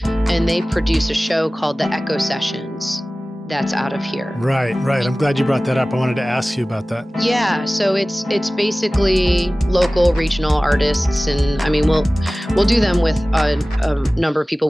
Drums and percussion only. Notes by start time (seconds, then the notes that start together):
0.05 kick, closed hi-hat
0.27 clap, closed hi-hat
0.49 closed hi-hat
0.72 kick, closed hi-hat
0.94 kick, snare
8.94 kick, closed hi-hat
9.16 closed hi-hat
9.27 kick
9.38 closed hi-hat
9.61 kick, closed hi-hat
9.83 clap, closed hi-hat
10.05 kick, closed hi-hat
10.27 closed hi-hat
10.50 kick, closed hi-hat
10.72 kick, closed hi-hat
10.94 closed hi-hat
11.05 kick
11.16 closed hi-hat
11.38 kick, closed hi-hat
11.61 clap, closed hi-hat
11.83 kick, closed hi-hat
12.05 kick, closed hi-hat
12.16 closed hi-hat
12.27 clap, closed hi-hat, open hi-hat
12.35 closed hi-hat
12.42 closed hi-hat
12.50 kick, closed hi-hat
12.57 closed hi-hat
12.64 closed hi-hat
12.72 closed hi-hat
12.83 kick
12.94 closed hi-hat
13.16 kick, closed hi-hat
13.38 clap, closed hi-hat
13.61 kick, closed hi-hat
13.83 closed hi-hat
14.05 kick, closed hi-hat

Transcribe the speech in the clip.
and they produce a show called the Echo Sessions. That's out of here. Right, right. I'm glad you brought that up. I wanted to ask you about that. Yeah, so it's it's basically local, regional artists, and I mean we'll we'll do them with a, a number of people.